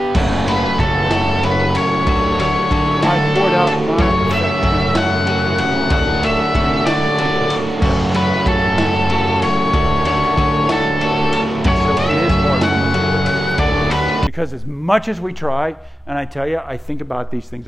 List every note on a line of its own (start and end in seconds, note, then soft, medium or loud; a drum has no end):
0.00 0.13 B3 medium
0.00 0.15 B3 medium
0.00 0.14 D4 medium
0.00 0.15 D4 medium
0.00 0.13 G4 medium
0.00 0.13 B4 medium
0.15 0.64 F#1 loud
0.15 0.46 F#2 medium
0.15 0.46 C#3 loud
0.15 0.47 F#3 loud
0.15 0.48 A3 loud
0.15 0.48 C#4 loud
0.15 0.49 F#4 loud
0.15 kick loud
0.15 crash loud
0.47 0.78 F#2 medium
0.47 0.79 C#3 medium
0.47 0.80 F#3 medium
0.47 0.80 A3 medium
0.47 0.81 C#4 medium
0.47 0.81 F#4 medium
0.47 0.79 B4 medium
0.47 ride medium
0.79 1.76 F#1 loud
0.79 1.10 F#2 medium
0.79 1.11 C#3 loud
0.79 1.12 F#3 medium
0.79 1.12 A3 medium
0.79 1.12 C#4 medium
0.79 1.12 F#4 medium
0.79 1.45 A4 medium
0.79 kick medium
0.79 ride medium
1.11 1.42 F#2 loud
1.11 1.43 C#3 loud
1.11 1.43 F#3 loud
1.11 1.44 A3 loud
1.11 1.44 C#4 loud
1.11 1.44 F#4 loud
1.11 snare loud
1.11 ride loud
1.43 2.05 F#2 medium
1.43 2.05 C#3 medium
1.43 2.07 F#3 loud
1.43 2.08 A3 loud
1.43 2.08 C#4 loud
1.43 2.09 F#4 loud
1.43 1.74 B4 medium
1.43 ride medium
1.75 2.39 C#5 medium
1.75 ride medium
2.07 2.55 D2 loud
2.07 2.37 D3 loud
2.07 2.39 F#3 loud
2.07 2.39 A3 loud
2.07 2.39 C#4 loud
2.07 2.39 D4 loud
2.07 2.39 F#4 loud
2.07 kick loud
2.07 ride loud
2.39 2.70 D3 medium
2.39 2.71 F#3 medium
2.39 2.72 A3 loud
2.39 2.72 C#4 medium
2.39 2.70 D4 loud
2.39 2.72 F#4 loud
2.39 3.05 C#5 loud
2.39 ride medium
2.71 3.68 D3 loud
2.71 3.02 D3 medium
2.71 3.04 F#3 medium
2.71 3.04 A3 medium
2.71 3.04 C#4 medium
2.71 3.03 D4 medium
2.71 3.04 F#4 loud
2.71 kick medium
2.71 ride medium
3.02 3.34 D3 loud
3.02 3.35 F#3 loud
3.02 3.36 A3 loud
3.02 3.35 C#4 loud
3.02 3.39 D4 loud
3.02 3.36 F#4 loud
3.02 3.71 A4 medium
3.02 snare loud
3.02 ride loud
3.35 3.97 D3 loud
3.35 3.98 F#3 loud
3.35 3.99 A3 loud
3.35 3.99 C#4 medium
3.35 3.99 F#4 loud
3.35 ride medium
3.67 ride medium
3.98 4.29 F#2 medium
3.98 4.47 F#2 medium
3.98 4.29 C#3 loud
3.98 4.30 F#3 loud
3.98 4.31 A3 loud
3.98 4.31 C#4 loud
3.98 4.31 F#4 loud
3.98 4.29 C#5 loud
3.98 kick loud
3.98 ride medium
4.30 4.62 F#2 medium
4.30 4.62 C#3 medium
4.30 4.63 F#3 medium
4.30 4.63 A3 medium
4.30 4.64 C#4 loud
4.30 4.64 F#4 medium
4.30 4.97 E5 loud
4.30 ride medium
4.63 4.94 F#2 medium
4.63 5.60 F#2 loud
4.63 4.94 C#3 loud
4.63 4.95 F#3 medium
4.63 4.95 A3 loud
4.63 4.95 C#4 medium
4.63 4.95 F#4 medium
4.63 kick medium
4.63 ride medium
4.95 5.26 F#2 loud
4.95 5.27 C#3 loud
4.95 5.28 F#3 loud
4.95 5.28 A3 loud
4.95 5.28 C#4 loud
4.95 5.28 F#4 loud
4.95 5.59 F#5 loud
4.95 snare loud
4.95 ride loud
5.27 5.89 F#2 medium
5.27 5.89 C#3 medium
5.27 5.91 F#3 loud
5.27 5.91 A3 loud
5.27 5.92 C#4 loud
5.27 5.92 F#4 loud
5.27 ride medium
5.58 5.91 F#5 medium
5.58 ride medium
5.90 6.39 D2 loud
5.90 6.22 D3 medium
5.90 6.22 F#3 loud
5.90 6.23 A3 loud
5.90 6.24 C#4 loud
5.90 6.22 D4 loud
5.90 6.24 F#4 loud
5.90 6.24 F#5 loud
5.90 kick loud
5.90 ride loud
6.23 6.54 D3 medium
6.23 6.55 F#3 medium
6.23 6.55 A3 medium
6.23 6.55 C#4 medium
6.23 6.55 D4 medium
6.23 6.56 F#4 loud
6.23 6.85 E5 loud
6.23 ride medium
6.55 7.52 D3 loud
6.55 6.86 D3 medium
6.55 6.86 F#3 medium
6.55 6.87 A3 medium
6.55 6.87 C#4 medium
6.55 6.86 D4 medium
6.55 6.88 F#4 medium
6.55 kick medium
6.55 ride medium
6.85 7.17 D3 loud
6.85 7.18 F#3 medium
6.85 7.18 A3 loud
6.85 7.19 C#4 loud
6.85 7.22 D4 loud
6.85 7.19 F#4 loud
6.85 7.54 D5 medium
6.85 snare loud
6.85 ride loud
7.18 7.80 D3 loud
7.18 7.82 F#3 medium
7.18 7.83 A3 medium
7.18 7.83 C#4 loud
7.18 7.83 F#4 loud
7.18 ride medium
7.50 ride medium
7.82 8.12 F#2 loud
7.82 8.31 F#2 loud
7.82 8.12 C#3 loud
7.82 8.14 F#3 medium
7.82 8.14 A3 loud
7.82 8.14 C#4 loud
7.82 8.15 F#4 loud
7.82 kick loud
7.82 crash loud
8.13 8.44 F#2 medium
8.13 8.45 C#3 medium
8.13 8.46 F#3 medium
8.13 8.47 A3 loud
8.13 8.47 C#4 medium
8.13 8.47 F#4 loud
8.13 8.45 B4 medium
8.13 ride medium
8.46 8.77 F#2 medium
8.46 9.43 F#2 loud
8.46 8.78 C#3 medium
8.46 8.79 F#3 loud
8.46 8.79 A3 medium
8.46 8.79 C#4 medium
8.46 8.80 F#4 medium
8.46 9.39 A4 medium
8.46 kick medium
8.46 ride medium
8.78 9.09 F#2 medium
8.78 9.09 C#3 loud
8.78 9.10 F#3 loud
8.78 9.11 A3 loud
8.78 9.11 C#4 loud
8.78 9.11 F#4 loud
8.78 snare loud
8.78 ride loud
9.10 9.72 F#2 medium
9.10 9.72 C#3 medium
9.10 9.73 F#3 loud
9.10 9.74 A3 loud
9.10 9.74 C#4 medium
9.10 9.74 F#4 loud
9.10 ride medium
9.42 10.05 C#5 medium
9.42 ride medium
9.73 10.22 D2 medium
9.73 10.04 D3 medium
9.73 10.06 F#3 loud
9.73 10.05 A3 loud
9.73 10.06 C#4 loud
9.73 10.06 D4 loud
9.73 10.06 F#4 loud
9.73 kick loud
9.73 ride loud
10.05 10.36 D3 medium
10.05 10.38 F#3 medium
10.05 10.37 A3 loud
10.05 10.37 C#4 medium
10.05 10.38 D4 loud
10.05 10.38 F#4 medium
10.05 10.66 C#5 loud
10.05 ride medium
10.37 10.68 D3 medium
10.37 11.35 D3 loud
10.37 10.70 F#3 medium
10.37 10.69 A3 medium
10.37 10.69 C#4 loud
10.37 10.70 D4 loud
10.37 10.70 F#4 loud
10.37 kick medium
10.37 ride medium
10.69 11.00 D3 loud
10.69 11.02 F#3 loud
10.69 11.01 A3 loud
10.69 11.01 C#4 loud
10.69 11.06 D4 loud
10.69 11.02 F#4 loud
10.69 11.39 A4 medium
10.69 snare loud
10.69 ride loud
11.01 11.64 D3 loud
11.01 11.66 F#3 loud
11.01 11.66 A3 loud
11.01 11.66 C#4 loud
11.01 11.66 F#4 loud
11.01 ride medium
11.32 ride medium
11.64 12.14 F#2 loud
11.64 11.96 F#2 medium
11.64 11.96 C#3 medium
11.64 11.97 F#3 loud
11.64 11.97 A3 loud
11.64 11.98 C#4 loud
11.64 11.98 F#4 loud
11.64 11.97 C#5 loud
11.64 kick loud
11.64 ride loud
11.97 12.28 F#2 medium
11.97 12.29 C#3 medium
11.97 12.30 F#3 loud
11.97 12.30 A3 loud
11.97 12.30 C#4 medium
11.97 12.31 F#4 loud
11.97 12.59 E5 loud
11.97 ride medium
12.29 12.61 F#2 medium
12.29 13.27 F#2 medium
12.29 12.61 C#3 loud
12.29 12.62 F#3 loud
12.29 12.63 A3 medium
12.29 12.63 C#4 loud
12.29 12.63 F#4 loud
12.29 kick medium
12.29 ride medium
12.61 12.93 F#2 loud
12.61 12.93 C#3 loud
12.61 12.94 F#3 loud
12.61 12.95 A3 loud
12.61 12.95 C#4 loud
12.61 12.95 F#4 loud
12.61 13.62 F#5 loud
12.61 snare loud
12.61 ride loud
12.94 13.56 F#2 medium
12.94 13.57 C#3 loud
12.94 13.58 F#3 loud
12.94 13.58 A3 loud
12.94 13.59 C#4 loud
12.94 13.59 F#4 loud
12.94 ride medium
13.26 ride medium
13.58 14.07 D2 loud
13.58 13.89 D3 loud
13.58 13.90 F#3 loud
13.58 13.89 A3 loud
13.58 13.90 C#4 medium
13.58 13.90 D4 loud
13.58 13.90 F#4 loud
13.58 13.92 D5 loud
13.58 kick loud
13.58 ride loud
13.90 14.21 D3 medium
13.90 14.21 F#3 medium
13.90 14.21 A3 medium
13.90 14.22 C#4 loud
13.90 14.22 D4 loud
13.90 14.22 F#4 loud
13.90 14.27 B4 loud
13.90 ride medium
14.22 14.27 D3 medium
14.22 14.27 F#3 medium
14.22 14.27 A3 medium
14.22 14.27 C#4 medium
14.22 14.27 D4 medium
14.22 14.27 F#4 medium
14.22 kick medium
14.22 ride medium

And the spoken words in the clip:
and I chose to love you. I poured out my affection upon you because that's who I am, and that's what I do. And so it is hard for us to grasp. Because as much as we try, and I tell you, I think about these things